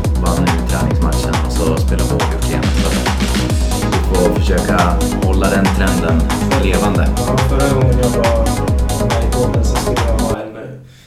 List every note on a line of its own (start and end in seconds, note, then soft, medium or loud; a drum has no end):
0.00 3.46 B4 medium
0.04 3.46 F#3 medium
0.04 10.34 B3 medium
0.04 6.91 D#4 medium
0.04 kick loud
0.04 closed hi-hat medium
0.15 0.23 B1 medium
0.15 closed hi-hat medium
0.26 0.34 B1 loud
0.26 open hi-hat medium
0.37 0.45 C#2 loud
0.37 closed hi-hat medium
0.48 kick loud
0.48 clap loud
0.48 closed hi-hat medium
0.58 0.66 B1 medium
0.58 closed hi-hat medium
0.69 0.77 B1 loud
0.69 open hi-hat loud
0.80 0.88 B1 medium
0.80 closed hi-hat medium
0.91 kick loud
1.02 1.10 B1 medium
1.02 closed hi-hat soft
1.12 1.20 B1 loud
1.12 open hi-hat medium
1.23 1.31 B1 medium
1.23 closed hi-hat medium
1.34 kick loud
1.34 clap loud
1.34 closed hi-hat medium
1.45 1.53 B1 medium
1.45 closed hi-hat soft
1.56 1.64 B1 loud
1.56 open hi-hat loud
1.66 1.74 B1 medium
1.66 closed hi-hat medium
1.77 kick loud
1.77 closed hi-hat medium
1.88 1.96 B1 medium
1.88 closed hi-hat medium
1.99 2.07 B1 loud
1.99 open hi-hat loud
2.10 2.18 C#2 medium
2.10 closed hi-hat medium
2.20 kick loud
2.20 clap loud
2.20 closed hi-hat medium
2.31 2.39 B1 medium
2.31 closed hi-hat medium
2.42 2.50 B1 loud
2.42 open hi-hat loud
2.53 2.61 B1 medium
2.53 closed hi-hat medium
2.63 kick loud
2.63 snare medium
2.74 2.82 B1 medium
2.74 snare medium
2.74 closed hi-hat medium
2.85 2.93 B1 medium
2.85 open hi-hat loud
2.92 3.04 B1 medium
2.92 snare medium
2.92 open hi-hat medium
3.07 kick loud
3.07 snare medium
3.07 clap loud
3.07 closed hi-hat medium
3.17 3.25 B1 medium
3.17 snare medium
3.17 closed hi-hat medium
3.28 3.36 B1 loud
3.28 open hi-hat loud
3.35 3.47 B1 medium
3.35 snare loud
3.35 closed hi-hat medium
3.50 3.57 G#3 medium
3.50 10.34 G#3 medium
3.50 10.34 B4 medium
3.50 kick loud
3.50 closed hi-hat medium
3.50 crash medium
3.61 3.69 G#1 medium
3.61 closed hi-hat medium
3.71 3.79 G#1 medium
3.71 3.76 B3 medium
3.71 open hi-hat loud
3.82 3.90 A#1 medium
3.82 3.85 G#3 loud
3.82 closed hi-hat medium
3.93 3.98 G#4 medium
3.93 kick loud
3.93 clap loud
3.93 closed hi-hat medium
4.04 4.12 G#1 medium
4.04 closed hi-hat medium
4.14 4.22 G#1 loud
4.14 4.19 B3 loud
4.14 open hi-hat loud
4.25 4.33 G#1 medium
4.25 4.30 G#4 medium
4.25 closed hi-hat medium
4.36 4.43 G#3 medium
4.36 kick loud
4.47 4.55 G#1 medium
4.47 closed hi-hat medium
4.58 4.66 G#1 loud
4.58 4.63 B3 medium
4.58 open hi-hat loud
4.68 4.76 G#1 medium
4.68 4.71 G#3 medium
4.68 closed hi-hat medium
4.79 4.84 G#4 medium
4.79 kick loud
4.79 clap loud
4.79 closed hi-hat medium
4.90 4.98 G#1 medium
4.90 closed hi-hat medium
5.01 5.09 G#1 loud
5.01 5.06 B3 loud
5.01 open hi-hat loud
5.12 5.20 G#1 medium
5.12 5.16 G#4 medium
5.12 closed hi-hat medium
5.22 5.30 G#3 medium
5.22 kick loud
5.22 closed hi-hat medium
5.33 5.41 G#1 medium
5.33 closed hi-hat medium
5.44 5.52 G#1 loud
5.44 5.49 B3 medium
5.44 open hi-hat loud
5.55 5.63 A#1 medium
5.55 5.58 G#3 loud
5.55 closed hi-hat medium
5.66 5.70 G#4 medium
5.66 kick loud
5.66 clap loud
5.66 closed hi-hat medium
5.76 5.84 G#1 medium
5.76 closed hi-hat medium
5.87 5.95 G#1 loud
5.87 5.92 B3 loud
5.87 open hi-hat loud
5.98 6.06 G#1 medium
5.98 6.03 G#4 medium
5.98 closed hi-hat soft
6.09 6.16 G#3 medium
6.09 kick loud
6.20 6.28 G#1 medium
6.20 closed hi-hat medium
6.30 6.38 G#1 loud
6.30 6.35 B3 medium
6.30 clap medium
6.30 open hi-hat loud
6.41 6.49 G#1 medium
6.41 6.44 G#3 loud
6.41 closed hi-hat soft
6.52 6.57 G#4 medium
6.52 kick loud
6.52 clap loud
6.52 closed hi-hat medium
6.63 6.71 G#1 medium
6.63 closed hi-hat medium
6.73 6.81 G#1 loud
6.73 6.78 B3 loud
6.73 open hi-hat loud
6.84 6.92 G#1 medium
6.84 6.89 G#4 medium
6.84 closed hi-hat medium
6.95 7.02 G#3 medium
6.95 10.34 C#4 medium
6.95 kick loud
6.95 closed hi-hat medium
7.06 7.14 G#1 medium
7.06 closed hi-hat medium
7.17 7.25 G#1 loud
7.17 7.21 B3 medium
7.17 open hi-hat loud
7.27 7.35 A#1 medium
7.27 7.30 G#3 loud
7.27 closed hi-hat soft
7.38 7.43 G#4 medium
7.38 kick loud
7.38 clap loud
7.38 closed hi-hat medium
7.49 7.57 G#1 medium
7.49 closed hi-hat medium
7.60 7.68 G#1 loud
7.60 7.65 B3 loud
7.60 open hi-hat loud
7.71 7.79 G#1 medium
7.71 7.75 G#4 medium
7.71 closed hi-hat soft
7.81 7.89 G#3 medium
7.81 kick loud
7.92 8.00 G#1 medium
7.92 closed hi-hat soft
8.03 8.11 G#1 loud
8.03 8.08 B3 medium
8.03 open hi-hat loud
8.14 8.22 G#1 medium
8.14 8.17 G#3 loud
8.14 closed hi-hat soft
8.25 8.29 G#4 medium
8.25 kick loud
8.25 clap loud
8.25 closed hi-hat medium
8.35 8.43 G#1 medium
8.35 closed hi-hat soft
8.46 8.54 G#1 loud
8.46 8.51 B3 loud
8.46 open hi-hat loud
8.57 8.65 G#1 medium
8.57 8.62 G#4 medium
8.57 closed hi-hat soft
8.68 8.75 G#3 medium
8.68 kick loud
8.68 closed hi-hat medium
8.79 8.87 G#1 medium
8.79 closed hi-hat soft
8.89 8.97 G#1 loud
8.89 8.94 B3 medium
8.89 open hi-hat loud
9.00 9.08 A#1 medium
9.00 9.03 G#3 loud
9.00 closed hi-hat soft
9.11 9.16 G#4 medium
9.11 kick loud
9.11 clap loud
9.11 closed hi-hat medium
9.22 9.30 G#1 medium
9.22 closed hi-hat medium
9.32 9.41 G#1 loud
9.32 9.37 B3 loud
9.32 open hi-hat loud
9.43 9.51 G#1 medium
9.43 9.48 G#4 medium
9.43 closed hi-hat soft
9.54 9.61 G#3 medium
9.54 kick loud
9.65 9.73 G#1 medium
9.65 closed hi-hat soft
9.76 9.84 G#1 loud
9.76 9.81 B3 medium
9.76 clap medium
9.76 open hi-hat loud
9.86 9.95 G#1 medium
9.86 9.89 G#3 loud
9.86 closed hi-hat soft
9.97 10.02 G#4 medium
9.97 kick loud
9.97 clap loud
9.97 closed hi-hat medium
10.08 10.16 G#1 medium
10.08 closed hi-hat soft
10.19 10.27 G#1 loud
10.19 10.24 B3 loud
10.19 open hi-hat loud
10.30 10.34 G#1 medium
10.30 10.34 G#4 medium
10.30 closed hi-hat medium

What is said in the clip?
vann nu träningsmatchen och så spelade vi oavgjort senast. Så att vi får försöka hålla den trenden För- levande. Ja, förra gången jag var med i podden så skulle jag ha en, en,